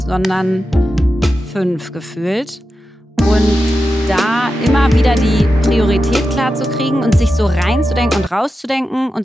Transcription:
Already playing: 808-style bass A#1, ambient pad A#2 D3 A3 F4
0.25 finger snap
0.72 808-style bass A#1, synth keys A3 C4 D4 F4, kick
0.98 808-style bass A#1, kick
1.22 kick, snare
3.18 808-style bass C2, ambient pad C3 D#3 A#3 D5, synth keys A#3 D4 D#4 G4, kick, closed hi-hat, downlifter
3.68 closed hi-hat
4.18 synth pluck A#3, snare, closed hi-hat
4.47 synth pluck F4
4.65 808-style bass C2, synth keys A#3 D4 D#4 A4, kick, closed hi-hat
4.91 808-style bass C2, kick
5.16 synth pluck C4, closed hi-hat
5.40 808-style bass C2, kick
5.64 synth keys A#3 D4 D#4 G4, closed hi-hat
6.13 snare, closed hi-hat
6.64 closed hi-hat
7.12 808-style bass D2, ambient pad F3 A3, kick, closed hi-hat
7.62 closed hi-hat
8.11 snare, closed hi-hat

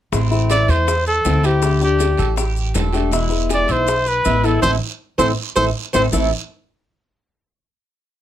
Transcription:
0.12 upright bass A1, steel-string acoustic guitar E3 A3 C4 E4, cuban tres C4, high bongo, long guiro, maracas
0.31 steel-string acoustic guitar A3 C4 E4, high bongo, maracas
0.50 cuban tres E4, trumpet D5, high bongo, short guiro, maracas
0.68 upright bass E2, cuban tres C5, trumpet C5, high bongo, short guiro, maracas
0.87 muted steel-string acoustic guitar stroke, high bongo, long guiro, maracas
1.06 cuban tres A4, trumpet A4, maracas
1.24 upright bass D2, steel-string acoustic guitar E3 A3 C4 E4, cuban tres C4, high bongo, low bongo, short guiro, maracas
1.43 steel-string acoustic guitar A3 C4 E4, cuban tres G4, trumpet G4, high bongo, short guiro, maracas
1.62 steel-string acoustic guitar D3 A3 D4 G4, high bongo, long guiro, maracas
1.81 steel-string acoustic guitar A3 D4 G4, trumpet G4, cuban tres D5, high bongo, maracas
1.99 high bongo, short guiro, maracas
2.18 upright bass A1, cuban tres A4, high bongo, short guiro, maracas
2.36 cuban tres G4, muted steel-string acoustic guitar stroke, high bongo, long guiro, maracas
2.56 maracas
2.74 upright bass E1, steel-string acoustic guitar D3 A3 D4 G4, cuban tres A4, high bongo, low bongo, short guiro, maracas
2.93 steel-string acoustic guitar A3 D4 G4, high bongo, short guiro, maracas
3.11 steel-string acoustic guitar B2 E3 G#3 B3 E4, cuban tres E4, high bongo, long guiro, maracas
3.29 steel-string acoustic guitar E3 G#3 B3 E4, high bongo, maracas
3.49 cuban tres G#4, trumpet D5, high bongo, short guiro, maracas
3.68 upright bass B1, trumpet C5, cuban tres E5, high bongo, short guiro, maracas
3.87 muted steel-string acoustic guitar stroke, high bongo, long guiro, maracas
4.06 cuban tres B4, trumpet B4, maracas
4.25 upright bass A1, steel-string acoustic guitar E3 G#3 B3 E4, cuban tres E4, high bongo, low bongo, short guiro, maracas
4.43 steel-string acoustic guitar E3 G#3 B3 E4, cuban tres E4, trumpet A4, high bongo, short guiro, maracas
4.62 upright bass A1, steel-string acoustic guitar E3 A3 C4, cuban tres E4 A4 C5, trumpet C5, low bongo, long guiro, maracas
5.18 upright bass A1, steel-string acoustic guitar E3 A3 C4, cuban tres E4 A4 C5, trumpet C5, low bongo, long guiro, maracas
5.56 upright bass A1, steel-string acoustic guitar E3 A3 C4, cuban tres E4 A4 C5, trumpet C5, low bongo, long guiro, maracas
5.93 upright bass A1, steel-string acoustic guitar E3 A3 C4, cuban tres E4 A4 C5, trumpet C5, low bongo, long guiro, maracas
6.11 upright bass A1, steel-string acoustic guitar A2 E3 A3 C4 E4, cuban tres A3 E4 A4, low bongo, long guiro, maracas

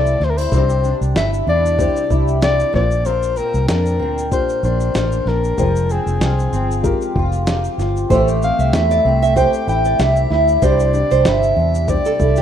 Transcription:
Already playing: fingered electric bass C2, steel-string acoustic guitar A2 C4 E4 A4, upright piano A3 E4 G4 C5, soprano saxophone D5
0.06 shaker
0.20 fingered electric bass D2, steel-string acoustic guitar D4, soprano saxophone C5, snare
0.30 soprano saxophone A#4
0.38 steel-string acoustic guitar E4, soprano saxophone C5, shaker
0.51 fingered electric bass C2, steel-string acoustic guitar C3 G4, upright piano G3 D4 E4 C5, kick, shaker
0.69 shaker
0.84 steel-string acoustic guitar D4, shaker
1.01 fingered electric bass C2, shaker
1.15 fingered electric bass G1, steel-string acoustic guitar E4, soprano saxophone E5, snare, shaker
1.33 shaker
1.47 fingered electric bass E2, steel-string acoustic guitar D4, soprano saxophone D5
1.66 shaker
1.78 upright piano G3 D4 E4 C5, steel-string acoustic guitar G4, kick, shaker
1.96 shaker
2.11 fingered electric bass C2, steel-string acoustic guitar E4, kick, shaker
2.28 shaker
2.42 steel-string acoustic guitar G4, soprano saxophone D5, snare, shaker
2.60 shaker
2.73 fingered electric bass A#1, steel-string acoustic guitar A#2, upright piano A#3 D4 F4 C5, soprano saxophone D5, kick, snare
2.91 shaker
3.05 steel-string acoustic guitar A#2 A#4, soprano saxophone C5, shaker
3.23 shaker
3.36 steel-string acoustic guitar C4, soprano saxophone A#4, shaker
3.54 fingered electric bass C2, shaker
3.68 fingered electric bass F2, steel-string acoustic guitar D4, soprano saxophone A#4, snare, shaker
3.86 shaker
3.99 fingered electric bass D2, steel-string acoustic guitar C4
4.18 shaker
4.31 upright piano A#3 D4 F4 G4, steel-string acoustic guitar A#4, soprano saxophone C5, kick, shaker
4.49 shaker
4.63 fingered electric bass A#1, steel-string acoustic guitar D4, soprano saxophone C5, shaker
4.80 shaker
4.95 fingered electric bass A1, steel-string acoustic guitar A#4, snare, shaker
5.12 shaker
5.26 fingered electric bass A#1, steel-string acoustic guitar D4, soprano saxophone A#4, snare
5.44 shaker
5.57 fingered electric bass F1, steel-string acoustic guitar F3, upright piano G#3 F4 C5 G5, kick, shaker
5.76 shaker
5.90 steel-string acoustic guitar C4, soprano saxophone G#4, shaker
6.06 fingered electric bass F1, shaker
6.20 fingered electric bass C2, steel-string acoustic guitar F4, snare, shaker
6.39 shaker
6.53 fingered electric bass G1, steel-string acoustic guitar C4, shaker
6.71 shaker
6.83 upright piano G#3 F4 G4 A#4, steel-string acoustic guitar G4, kick, shaker
7.01 shaker
7.15 fingered electric bass F1, steel-string acoustic guitar F4, kick
7.32 shaker
7.47 steel-string acoustic guitar G4, snare, shaker
7.64 shaker
7.78 fingered electric bass G1, steel-string acoustic guitar F4, snare, shaker
7.97 shaker
8.09 fingered electric bass A1, upright piano E3 A3 G4 C5, steel-string acoustic guitar A3 G4, nylon-string guitar C5, kick, shaker
8.28 shaker
8.42 steel-string acoustic guitar C4, soprano saxophone F5, shaker
8.59 fingered electric bass C2, nylon-string guitar E5, shaker
8.73 fingered electric bass E2, steel-string acoustic guitar E4, soprano saxophone E5, snare, shaker
8.91 nylon-string guitar D5, shaker
9.05 fingered electric bass C2, steel-string acoustic guitar C4
9.22 nylon-string guitar E5, shaker
9.36 upright piano A3 E4 G4 A4, steel-string acoustic guitar G4, nylon-string guitar C5, soprano saxophone G5, kick, shaker
9.54 shaker
9.68 fingered electric bass A1, steel-string acoustic guitar E4, soprano saxophone G5, shaker
9.85 nylon-string guitar D5, shaker
9.99 fingered electric bass C2, steel-string acoustic guitar G4, soprano saxophone E5, snare, shaker
10.16 shaker
10.30 fingered electric bass D2, steel-string acoustic guitar E4, soprano saxophone E5, snare
10.48 shaker
10.62 fingered electric bass C2, steel-string acoustic guitar C3 G4, upright piano G3 D4 E4 C5, nylon-string guitar C5, soprano saxophone D5, kick, shaker
10.80 shaker
10.93 steel-string acoustic guitar D4, shaker
11.11 fingered electric bass C2, nylon-string guitar C5, shaker
11.25 fingered electric bass G1, steel-string acoustic guitar E4, soprano saxophone E5, snare, shaker
11.43 shaker
11.56 fingered electric bass E2, steel-string acoustic guitar D4
11.75 shaker
11.87 upright piano G3 D4 E4 C5, steel-string acoustic guitar G4, soprano saxophone D5, kick, shaker
12.05 nylon-string guitar A4, shaker
12.20 fingered electric bass C2, steel-string acoustic guitar E4, kick, shaker
12.36 nylon-string guitar G4, shaker

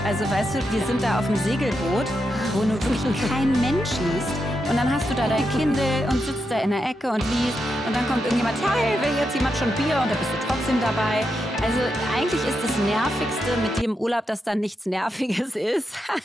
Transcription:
Already playing: picked electric bass G1, distorted electric guitar G2 D3, clean electric guitar G2 D3 G3 B3 D4, lead electric guitar F4 F5
0.23 picked electric bass F1, distorted electric guitar G2 D3, clean electric guitar G3, lead electric guitar G4 G5, closed hi-hat
0.60 picked electric bass C2, distorted electric guitar C3 G3 C4, clean electric guitar C3, kick, closed hi-hat
0.97 picked electric bass C2, distorted electric guitar C3 G3, clean electric guitar G3, closed hi-hat
1.15 lead electric guitar E4 E5
1.32 picked electric bass C2, distorted electric guitar C3 G3, clean electric guitar G3, lead electric guitar D4 D5, closed hi-hat
1.69 picked electric bass C2, distorted electric guitar C3 G3, lead electric guitar C4 C5, clean electric guitar C4, kick, snare, closed hi-hat
2.07 picked electric bass C2, distorted electric guitar C3 G3, clean electric guitar D4, closed hi-hat
2.44 picked electric bass A1, distorted electric guitar C3 G3, clean electric guitar G3, closed hi-hat
2.81 picked electric bass G1, distorted electric guitar G2 D3 G3, clean electric guitar G2, kick, closed hi-hat
3.18 picked electric bass G1, distorted electric guitar G2 D3, clean electric guitar D3, lead electric guitar B3 B4, closed hi-hat
3.54 picked electric bass G1, distorted electric guitar G2 D3, clean electric guitar G3, lead electric guitar D4 D5, closed hi-hat
3.91 picked electric bass G1, distorted electric guitar G2 D3, clean electric guitar B3, lead electric guitar E4 E5, kick, snare, closed hi-hat
4.27 picked electric bass G1, distorted electric guitar G2 D3, clean electric guitar D4, closed hi-hat
4.64 picked electric bass F1, distorted electric guitar G2 D3, clean electric guitar G3, lead electric guitar F4 F5, closed hi-hat
5.00 picked electric bass G1, distorted electric guitar G2 D3 G3, clean electric guitar G2, lead electric guitar G4 G5, kick, closed hi-hat
5.37 picked electric bass G1, distorted electric guitar G2 D3, clean electric guitar D3, closed hi-hat
5.74 picked electric bass G1, distorted electric guitar G2 D3, clean electric guitar G3, closed hi-hat
6.11 kick, crash
7.20 picked electric bass D2, distorted electric guitar D3 A3 D4 F#4 A4, kick, crash
7.56 picked electric bass D2, distorted electric guitar D4 F#4 A4, ride
7.92 picked electric bass D2, distorted electric guitar A3 D4 F#4 A4, ride
8.29 picked electric bass D2, overdriven electric guitar D3 A3, distorted electric guitar D4 F#4 A4, snare, ride
8.66 picked electric bass D2, distorted electric guitar A3 D4 F#4 A4, lead electric guitar E4 E5, ride
9.03 picked electric bass D2, lead electric guitar F#4 F#5, distorted electric guitar F#4 A4, ride
9.07 distorted electric guitar D4
9.40 picked electric bass A1, distorted electric guitar A2 E3 A3 C4 E4 A4, lead electric guitar D4 D5, kick, ride
9.76 picked electric bass A1, distorted electric guitar A3 C4 E4 A4, ride
10.12 picked electric bass A1, distorted electric guitar A3 C4 E4 A4, lead electric guitar C4 C5, ride
10.49 picked electric bass A1, overdriven electric guitar A2 E3, distorted electric guitar A3 C4 E4 A4, lead electric guitar C4 C5, kick, snare, ride
10.85 picked electric bass A1, distorted electric guitar A3 C4 E4 A4, ride
11.21 picked electric bass A1, distorted electric guitar A3 C4 E4 A4, ride
11.55 picked electric bass D2, distorted electric guitar D3, lead electric guitar A4 A5, kick, ride
11.59 distorted electric guitar A3 D4 F#4 A4
11.94 picked electric bass D2, distorted electric guitar D4 F#4 A4, ride
12.31 picked electric bass D2, distorted electric guitar A3 D4 F#4 A4, ride
12.64 picked electric bass D2, lead electric guitar F#4 F#5, distorted electric guitar A4
12.68 overdriven electric guitar D3 A3, distorted electric guitar D4 F#4, snare, ride
13.04 picked electric bass D2, distorted electric guitar A3 D4 F#4 A4, ride
13.37 picked electric bass G1, lead electric guitar E4 E5, distorted electric guitar A4
13.41 distorted electric guitar D4 F#4, ride
13.76 picked electric bass A1, distorted electric guitar A2 E3 A3 C4, overdriven electric guitar A4, kick, ride

